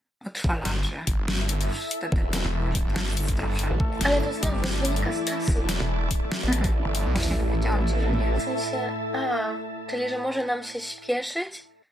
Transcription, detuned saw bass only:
0.65 G1
1.07 G1
2.45 E1
2.87 G1
4.01 G1
4.43 G1
5.80 E1
6.85 G1
7.06 B1

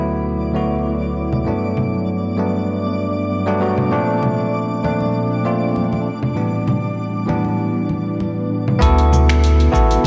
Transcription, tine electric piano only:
Already playing: D2 F#3 A3 B3 E4
0.52 D2 F#3 A3 B3 F#4
1.45 G2 F#3 A3 B3 D4
2.36 G2 F#3 A3 B3 D4
3.46 G2 F#3 A3 B3 D4
3.60 G2 F#3 A3 B3 F#4
3.89 A#2 F3 A3 C4 D4
4.83 A#2 F3 A3 C4 D4
5.44 A#2 F3 A3 C4 F4
6.34 A2 E3 G3 B3 D4
7.26 A2 E3 G3 B3 D4
8.79 B3 E4 F#4 A4
9.72 B3 E4 F#4 A4

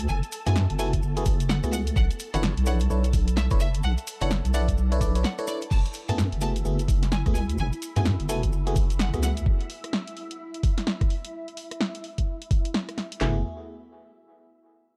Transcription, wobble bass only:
0.09 F#1
0.47 F#2
0.70 F#1
1.02 F#1
1.64 C#2
1.96 B1
2.34 F#1
2.57 B1
2.90 B1
3.51 F#1
3.84 B1
4.21 F#1
4.45 B1
4.77 B1
5.71 F#1
6.09 F#2
6.32 F#1
6.65 F#1
7.26 C#2
7.59 F#1
7.96 F#2
8.20 F#1
8.53 F#1
9.14 C#2
13.21 F#1

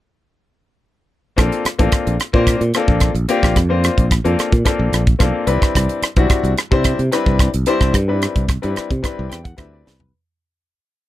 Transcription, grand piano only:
1.36 A#3 C4 D4 F4 A4
1.78 A#3 C4 D4 F4 A4
2.33 A#3 C4 D4 F4 C5
2.75 A#3 C4 D4 F4 A4
3.28 A#3 C4 D4 F4 G4
3.69 A#3 C4 D4 F4 C5
4.24 A#3 C4 D4 F4 A4
4.65 A#3 C4 D4 F4 A4
5.19 A#3 C4 D4 F4 A4
5.47 G3 C4 D4 E4 B4
6.17 G3 C4 D4 E4 F#4
6.71 G3 C4 D4 E4 C5
7.11 G3 C4 D4 E4 B4
7.67 G3 C4 D4 E4 C5
8.08 G3 C4 D4 E4 B4
8.62 G3 C4 D4 E4 B4
9.03 G3 C4 D4 E4 B4
9.29 G5
9.44 F#5
9.57 G3 C4 D4 E4 B4 E5
9.73 D5
9.85 B4

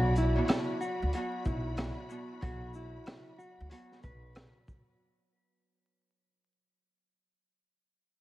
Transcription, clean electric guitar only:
Already playing: F#4
0.18 E4
0.81 F#4
1.15 F#4
1.45 E4
2.43 F#4
2.75 E4
3.38 F#4
3.72 F#4
4.03 B4

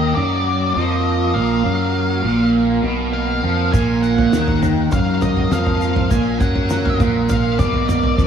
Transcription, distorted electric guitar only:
Already playing: D#3
0.17 F#3
0.76 F3
1.36 A#2
1.65 F#3
2.25 A#2
2.84 B2
3.44 F3
3.74 A#2
4.33 D#3
4.92 F#3
5.51 F3
6.11 A#2
6.39 F#3
6.99 A#2
7.59 B2
8.18 F3

